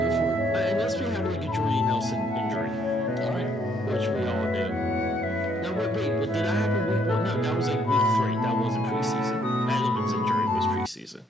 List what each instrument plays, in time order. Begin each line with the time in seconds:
Already playing: pipe organ E2 E4, cello E2, flute G#4 E5
0.07 pipe organ G#4
0.21 pipe organ E4
0.35 pipe organ G#2 B3, cello G#2, flute C#5
0.49 pipe organ E4
0.64 pipe organ G#4
0.77 pipe organ E4
0.90 pipe organ F#2 B3, cello F#2, flute C#5
0.95 flute B4
1.04 pipe organ E4
1.18 pipe organ G#4, flute A4
1.34 pipe organ E4
1.43 cello A2, pipe organ A3 C#4 E4
1.47 pipe organ A2, flute B5
1.52 flute A5
2.00 cello B2, pipe organ B2, flute E5 G#5
2.28 flute F#5
2.53 cello C#3, pipe organ C#3, flute C#5 E5
2.80 flute C#5
3.03 cello B2, pipe organ A3 F#4 B4
3.08 pipe organ B2, flute B4 D#5
3.16 flute E5
3.24 flute D#5
3.32 flute G#4 E5
3.39 flute D#5
3.47 flute E5
3.56 flute D#5
3.60 cello G#2, pipe organ G#2, flute F#4
3.87 flute A4 D#5
3.91 flute C#5
4.14 pipe organ F#2, cello F#2, flute B4 D#5
4.42 flute E5
4.64 pipe organ G#3 E4 B4, flute C#5 F#5
4.69 pipe organ E2, cello E2
5.22 cello F#2, pipe organ F#2, flute B4 E5
5.49 flute D#5
5.74 pipe organ A2, cello A2, flute A4 C#5
6.02 flute G#4
6.24 pipe organ B3 E4 B4
6.28 cello G#2, pipe organ G#2, flute B4 E5
6.53 flute D#5
6.80 cello A2, pipe organ A2, flute C#5
7.05 flute A4 B4
7.32 pipe organ B2, cello B2, flute G#4 B4
7.59 flute F#5
7.82 pipe organ A3 E4 C#5, flute F#4 B5
7.86 pipe organ A2, cello A2
8.13 flute E4
8.37 cello B2, pipe organ B2, flute A5
8.64 flute G#5
8.87 cello C#3, pipe organ C#3, flute A4 F#5
9.38 pipe organ A3 B3 B4
9.42 cello B2, pipe organ B2, flute F#4 D#6
9.68 flute B5
9.95 cello G#2, pipe organ G#2, flute G#4 C#6
10.20 flute B5
10.47 cello F#2, pipe organ F#2, flute F#4 A5
10.74 flute F#5